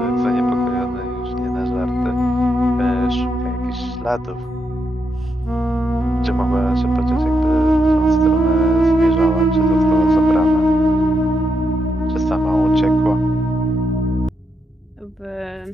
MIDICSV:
0, 0, Header, 1, 4, 480
1, 0, Start_track
1, 0, Key_signature, 5, "major"
1, 0, Tempo, 500000
1, 13715, End_track
2, 0, Start_track
2, 0, Title_t, "Singing bowl"
2, 0, Program_c, 0, 14
2, 0, Note_on_c, 0, 66, 52
2, 13715, Note_off_c, 0, 66, 0
2, 13715, End_track
3, 0, Start_track
3, 0, Title_t, "Duduk"
3, 0, Program_c, 1, 69
3, 68, Note_on_c, 1, 59, 93
3, 944, Note_off_c, 1, 59, 0
3, 1220, Note_on_c, 1, 59, 84
3, 4010, Note_off_c, 1, 59, 0
3, 5198, Note_on_c, 1, 58, 75
3, 5767, Note_on_c, 1, 59, 81
3, 5782, Note_off_c, 1, 58, 0
3, 6883, Note_on_c, 1, 63, 108
3, 6897, Note_off_c, 1, 59, 0
3, 8020, Note_on_c, 1, 64, 117
3, 8035, Note_off_c, 1, 63, 0
3, 9168, Note_on_c, 1, 63, 121
3, 9183, Note_off_c, 1, 64, 0
3, 11191, Note_off_c, 1, 63, 0
3, 11444, Note_on_c, 1, 63, 93
3, 13147, Note_off_c, 1, 63, 0
3, 13715, End_track
4, 0, Start_track
4, 0, Title_t, "Synth drone"
4, 0, Program_c, 2, 95
4, 0, Note_on_c, 2, 35, 66
4, 13715, Note_off_c, 2, 35, 0
4, 13715, End_track
0, 0, End_of_file